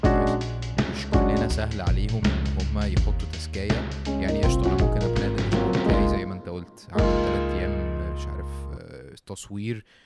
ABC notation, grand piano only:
X:1
M:4/4
L:1/16
Q:"Swing 16ths" 1/4=82
K:Db
V:1 name="Grand piano"
[A,^C=D^F]2 z4 [A,CDF]2 z8 | z6 [A,D] [B,E] [CF] [DG] [EA] [FB]2 z [G,B,CF]2 | [A,B,EF]2 z4 [A,B,EF]8- [A,B,EF]2 |]